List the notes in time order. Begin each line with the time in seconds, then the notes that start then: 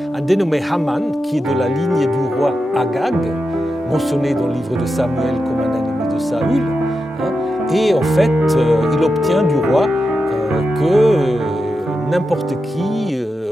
Already playing: D2 F#3 A3 D4
0.47 D4
1.43 G2 G4
1.90 G3 D4
2.29 B3 D4 F#4
2.69 G3 G4
2.73 D4
2.90 F#4
3.12 E2 E4
3.53 G3 E4
3.94 C4 D4 E4
4.35 G3 E4
4.75 E2 C4
5.17 A3 E4
5.58 C4 E4
5.99 A3 D4 E4
6.39 D2 E4
6.80 A3 E4
7.19 C4 E4 F#4
7.59 A3 E4
8.01 D#2 A#4
8.41 G3 D#4
8.81 A#3 D#4 A4
9.22 G3 D#4
9.63 C2 G4
10.07 G3 D#4
10.50 D2 F#4
10.94 D3 D4
11.40 G2 F#4
11.86 D3 D4
12.25 A4
12.31 B3 D4 G4
12.79 D3 D4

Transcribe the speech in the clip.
un dénommé Haman, qui est de la ligne du roi Agag, mentionné dans le livre de Samuel comme un ennemi de Saül. Hein. et en fait, euh, il obtient du roi euh, que euh, n'importe qui